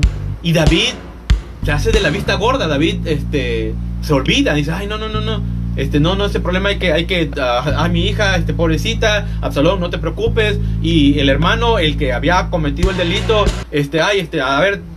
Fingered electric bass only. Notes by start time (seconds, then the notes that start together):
0.03 G1
1.62 G1
1.94 D2
2.26 C2
2.42 A#1
2.58 A#1
5.14 A#1
7.70 A1
10.26 A1
12.82 A#1